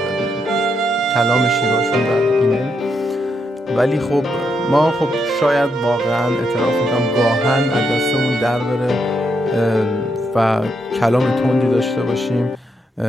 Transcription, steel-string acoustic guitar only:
Already playing: G2 D3 G3 A#3 D4 A4
0.17 G3 A#3 D4 A4
0.46 G3 A#3 D4 A4
1.34 G3 A#3 D4 A4
1.62 G3 A#3 D4 A4
1.92 C3 D#3 G3 C4 G4
2.50 G3 C4 D4 G4
2.79 G3 C4 D4 G4
3.67 G3 C4 D4 G4
3.94 G3 C4 D4 G4
4.24 D#3 F3 A#3 F4 A#4
4.83 F3 A#3 F4 A#4
5.11 A#3 F4 A#4
5.98 F3 A#3 F4 A#4
6.28 A#3 F4 A#4
6.58 F3 A3 C4 D4 A4
7.14 A3 C4 D4 A4
7.44 C4 D4 A4
7.73 D3 A3 D4 F#4 A4
8.30 A3 D4 F#4 A4
8.60 D4 F#4 A4
8.88 G2 D3 G3 A#3 G4 A4
9.46 G3 A#3 G4 A4
9.75 G3 A#3 G4 A4
10.62 G3 A#3 G4 A4
10.90 G3 A#3 G4 A4
11.20 C3 D#3 G3 C4 D4 G4
11.77 G3 C4 D4 G4
12.07 G3 C4 D4 G4

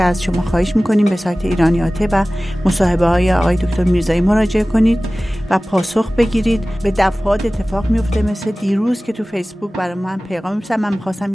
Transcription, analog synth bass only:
Already playing: D#1
1.36 D#1
1.95 D#1
3.13 A#1
4.01 D#1
4.30 D#1
6.07 D#1
6.66 D#1
7.83 A#1
8.12 C#2

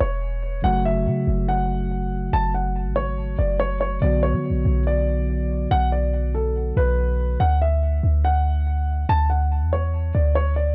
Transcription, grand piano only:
0.00 C#5
0.64 F#5
0.85 E5
1.48 F#5
2.33 A5
2.54 F#5
2.96 C#5
3.39 D5
3.60 C#5
3.81 C#5
4.02 D5
4.23 C#5
4.87 D5
5.71 F#5
5.92 D5
6.35 A4
6.77 B4
7.40 F#5
7.62 E5
8.25 F#5
9.09 A5
9.30 F#5
9.73 C#5
10.15 D5
10.35 C#5
10.56 D5

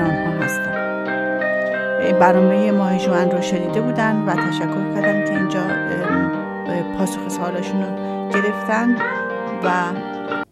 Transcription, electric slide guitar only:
Already playing: D5
0.42 C5
0.76 A#4
1.08 C5
1.41 D#5
1.74 C5
4.38 A#4
5.04 D#5
5.35 D5
5.69 C5
6.04 A#4
8.34 D5
9.00 C5
9.66 A#4
10.32 A#4

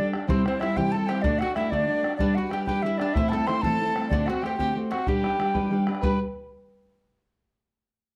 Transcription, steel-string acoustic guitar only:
Already playing: G3
0.00 D4 G4 A4
0.13 D4 G4 A4
0.27 C3 E3 G3 C4 E4 C5
0.45 G3 C4 E4 C5
0.61 G3 C4 E4 C5
0.76 C3 E3 G3 C4 E4 C5
0.93 G3 C4 E4 C5
1.09 G3 C4 E4 C5
1.24 D3 A3 D4 F#4 D5
1.41 D4 F#4 D5
1.56 A3 D4 F#4 D5
1.71 D3 A3 D4 F#4 D5
1.88 A3 D4 F#4 D5
2.03 D4 F#4 D5
2.19 G3 D4 G4 B4
2.36 D4 G4 B4
2.51 G3 D4 G4 B4
2.67 G3 D4 G4 B4
2.83 G3 D4 G4 B4
2.99 D4 G4 B4
3.15 A2 E3 A3 C4 E4 C5
3.32 A3 C4 E4 C5
3.47 A3 C4 E4 C5
3.63 A2 E3 A3 C4 E4 C5
3.80 A3 C4 E4 C5
3.95 A3 C4 E4 C5
4.10 D3 A3 C4 F#4 C5
4.28 C4 F#4 C5
4.43 A3 C4 F#4 C5
4.58 D3 A3 C4 F#4 C5
4.75 A3 C4 F#4 C5
4.91 C4 F#4 C5
5.07 G3 D4 G4 B4
5.23 D4 G4 B4
5.38 G3 D4 G4 B4
5.54 G3 D4 G4 B4
5.70 G3 D4 G4 B4
5.87 D4 G4 B4
6.03 G3 D4 G4 B4

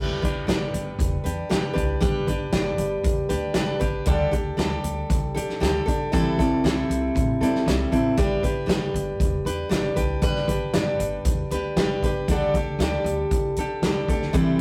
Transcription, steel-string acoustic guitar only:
Already playing: G3 D4 G4
0.00 B4
0.22 D4 G4 B4
0.47 G3 D4 G4 B4
1.24 D4 G4 B4
1.49 G3 D4 G4 B4
1.73 D4 G4 B4
2.00 G3 D4 G4 B4
2.27 D4 G4 B4
2.52 G3 D4 G4 B4
3.29 D4 G4 B4
3.55 G3 D4 G4 B4
3.80 D4 G4 B4
4.06 D3 G3 D4 G4 A4
4.31 D4 G4 A4
4.57 G3 D4 G4 A4
5.34 D4 G4 A4
5.60 G3 D4 G4 A4
5.86 D4 G4 A4
6.12 C3 E3 G3 C4 E4 A4
6.39 G3 C4 E4 A4
6.64 G3 C4 E4 A4
7.41 G3 C4 E4 A4
7.68 G3 C4 E4 A4
7.92 G3 C4 E4 A4
8.17 G3 D4 G4 B4
8.44 D4 G4 B4
8.66 G3 D4 G4 B4
9.46 D4 G4 B4
9.69 G3 D4 G4 B4
9.96 D4 G4 B4
10.22 G3 D4 G4 B4
10.48 D4 G4 B4
10.74 G3 D4 G4 B4
11.52 D4 G4 B4
11.77 G3 D4 G4 B4
12.04 D4 G4 B4
12.30 D3 G3 D4 G4 A4
12.56 D4 G4 A4
12.81 G3 D4 G4 A4
13.58 D4 G4 A4
13.84 G3 D4 G4 A4
14.10 D4 G4 A4
14.33 C3 E3 G3 C4 E4 A4

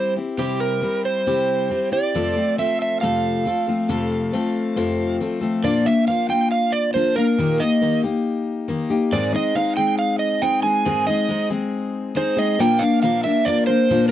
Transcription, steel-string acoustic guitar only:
Already playing: G3 C4 E4 G4
0.16 C4 E4 G4
0.38 C3 G3 C4 E4 G4
0.82 G3 C4 E4 G4
1.26 C3 G3 C4 E4 G4
1.70 G3 C4 E4 G4
1.92 C4 E4 G4
2.14 F2 C3 F3 A3 C4 A4
2.37 F3 A3 C4 A4
2.58 F3 A3 C4 A4
3.02 F2 C3 F3 A3 C4 A4
3.45 F3 A3 C4 A4
3.67 F3 A3 C4 A4
3.89 F2 C3 F3 A3 C4 A4
4.32 F3 A3 C4 A4
4.76 F2 C3 F3 A3 C4 A4
5.20 F3 A3 C4 A4
5.41 F3 A3 C4 A4
5.63 A#2 F3 A#3 D4 F4
5.85 A#3 D4 F4
6.08 F3 A#3 D4 F4
6.29 A#3 D4 F4
6.95 F3 A#3 D4 F4
7.16 A#3 D4 F4
7.38 A#2 D#3 A#3 D#4 G4
7.60 A#3 D#4 G4
7.81 D#3 A#3 D#4 G4
8.03 A#3 D#4 G4
8.68 D#3 A#3 D#4 G4
8.90 A#3 D#4 G4
9.12 G#2 D#3 G#3 C4 D#4 G#4
9.33 G#3 C4 D#4 G#4
9.55 G#3 C4 D#4 G#4
9.77 G#3 C4 D#4 G#4
10.42 G#3 C4 D#4 G#4
10.64 G#3 C4 D#4 G#4
10.85 G#2 D#3 G#3 C4 D#4 G#4
11.07 G#3 C4 D#4 G#4
11.29 G#3 C4 D#4 G#4
11.50 G#3 C4 D#4 G#4
12.15 G#3 C4 D#4 G#4
12.36 G#3 C4 D#4 G#4
12.59 A#2 F3 A#3 D4 A#4
12.80 A#3 D4 A#4
13.03 A#2 F3 A#3 D4 A#4
13.25 A#3 D4 A#4
13.46 F3 A#3 D4 A#4
13.68 A#3 D4 A#4
13.90 A#2 F3 A#3 D4 A#4

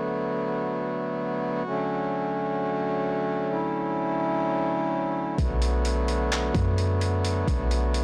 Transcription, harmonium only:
Already playing: D3 F#3 A3 B3 F#4
1.66 D3 F#3 A3 C#4
3.52 E4
5.38 B3 F#4

